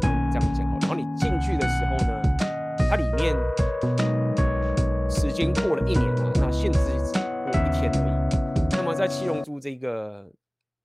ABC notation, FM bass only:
X:1
M:4/4
L:1/16
Q:"Swing 16ths" 1/4=76
K:B
V:1 name="FM bass" clef=bass
B,,,4 z2 C,,2 B,,,2 z C,, z2 B,,,2- | B,,,2 B,, B,,3 B,,,2 B,,,2 z C,, z B,,, B,,2 | C,,4 z2 D,,2 C,,2 z D,, z4 |]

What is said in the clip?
刚刚这样讲好，然后你进去的时候呢，它里面。时间过了一年呐、那现实世界只过一天而已。那么在七龙珠这个